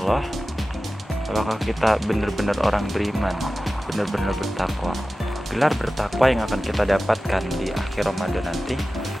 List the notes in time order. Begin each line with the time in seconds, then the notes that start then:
0.07 D2 F3 C4 D4 E4 F4, kick, closed hi-hat, low conga
0.23 snare
0.33 D1 F3 C4 D4 E4, closed hi-hat, open hi-hat
0.48 D2, closed hi-hat
0.58 kick, snare, closed hi-hat
0.74 F3 C4 D4 E4, closed hi-hat, high conga
0.84 G2, snare, closed hi-hat, open hi-hat
1.00 closed hi-hat
1.10 F3 C4 D4 E4, kick, closed hi-hat
1.25 closed hi-hat
1.35 D2 F3 C4 D4 E4, closed hi-hat, open hi-hat
1.51 closed hi-hat
1.61 kick, snare, closed hi-hat
1.76 snare, closed hi-hat, low conga
1.87 D2, closed hi-hat, open hi-hat
2.02 closed hi-hat
2.12 C2 A#3 C4 D4 E4 G4, kick, closed hi-hat, low conga
2.28 snare
2.38 G1 A#3 C4 D4 E4, closed hi-hat, open hi-hat
2.53 C2, snare, closed hi-hat
2.63 kick, snare, open hi-hat
2.79 A#3 C4 D4 E4, closed hi-hat, high conga
2.89 E2, closed hi-hat, open hi-hat
3.05 closed hi-hat
3.15 E2 A#3 C4 D4 E4, kick, closed hi-hat
3.30 closed hi-hat
3.40 G1 A#3 C4 D4 E4, closed hi-hat, open hi-hat, low conga
3.56 closed hi-hat
3.66 kick, snare, closed hi-hat
3.81 snare, closed hi-hat
3.92 snare, closed hi-hat, open hi-hat, low conga
4.07 snare, closed hi-hat, high conga
4.17 G1 G3 A#3 D4 F4 A#4, kick, closed hi-hat, low conga
4.33 snare, closed hi-hat
4.43 G2 G3 A#3 D4 F4, closed hi-hat, open hi-hat
4.59 G1, closed hi-hat
4.69 kick, snare, closed hi-hat
4.84 G3 A#3 D4 F4, closed hi-hat, high conga
4.95 C2, snare, closed hi-hat, open hi-hat
5.10 closed hi-hat
5.20 G3 A#3 D4 F4 D5, kick, closed hi-hat
5.36 closed hi-hat
5.46 G1, closed hi-hat, open hi-hat
5.61 G3 A#3 D4 F4, closed hi-hat
5.71 kick, snare, closed hi-hat
5.87 G1, snare, closed hi-hat, low conga
5.97 G1, closed hi-hat, open hi-hat
6.12 A#1 G3 A#3 D4 F4, closed hi-hat
6.22 D2 F3 C4 E4 G4 A4 G5, kick, closed hi-hat, low conga
6.38 snare
6.48 D1 F3 C4 D4 E4, closed hi-hat, open hi-hat
6.64 D2, snare, closed hi-hat
6.74 kick, snare, open hi-hat
6.89 F3 C4 D4 E4, closed hi-hat, high conga
7.00 G2, closed hi-hat, open hi-hat
7.15 closed hi-hat
7.25 F2 F3 C4 D4 E4 G4, kick, closed hi-hat
7.41 closed hi-hat
7.50 D1 F3 C4 D4 E4, closed hi-hat, open hi-hat, low conga
7.66 closed hi-hat
7.76 kick, snare, closed hi-hat
7.92 snare, closed hi-hat
8.02 snare, closed hi-hat, open hi-hat, low conga
8.17 snare, closed hi-hat, high conga
8.28 D2 F3 C4 D4 E4 F4, kick, closed hi-hat, low conga
8.43 snare
8.53 D1 F3 C4 D4 E4, closed hi-hat, open hi-hat
8.69 D2, closed hi-hat
8.79 kick, snare, closed hi-hat
8.94 F3 C4 D4 E4, closed hi-hat, high conga
9.05 G2, snare, closed hi-hat, open hi-hat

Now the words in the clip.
Allah apakah kita benar-benar orang beriman benar-benar bertakwa. Gelar bertakwa yang akan kita dapatkan di akhir Ramadan nanti